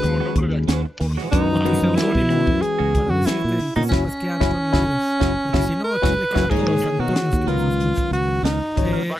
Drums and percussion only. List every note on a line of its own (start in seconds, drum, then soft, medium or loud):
0.03 closed hi-hat medium
0.36 kick medium
0.36 closed hi-hat medium
0.68 snare loud
0.68 closed hi-hat medium
1.01 snare soft
1.01 open hi-hat medium
1.18 snare soft
1.33 kick loud
1.33 closed hi-hat medium
1.66 closed hi-hat medium
1.97 snare loud
1.97 closed hi-hat medium
2.15 kick medium
2.30 closed hi-hat medium
2.47 kick medium
2.63 closed hi-hat medium
2.95 kick medium
2.95 closed hi-hat medium
3.27 snare loud
3.27 closed hi-hat medium
3.59 open hi-hat medium
3.92 kick loud
3.92 snare medium
4.41 kick loud
4.41 snare loud
4.74 kick medium
4.74 snare loud
5.21 kick medium
5.21 snare medium
5.54 kick medium
5.54 snare medium
6.03 kick loud
6.03 snare medium
6.36 kick medium
6.36 snare medium
6.51 kick loud
6.51 crash medium
6.84 closed hi-hat medium
7.16 snare loud
7.16 closed hi-hat medium
7.33 kick medium
7.48 closed hi-hat medium
7.80 closed hi-hat medium
7.98 kick medium
8.13 closed hi-hat medium
8.45 snare loud
8.45 closed hi-hat medium
8.77 kick medium
8.77 closed hi-hat medium